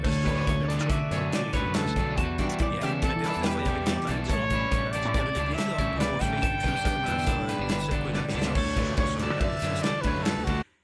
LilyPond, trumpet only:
\new Staff \with { instrumentName = "Trumpet" } { \time 5/4 \key d \major \tempo 4 = 141 cis''4. d''8 e''4 d''8 b'8 a'4 | fis'4 r8 g'8 a'4 g'4. r8 | cis''4. d''4. e''4 d''8 g''8~ | g''1 r4 |
cis''4 cis''8 d''8 e''4 d''8 b'8 a'8 fis'8 | }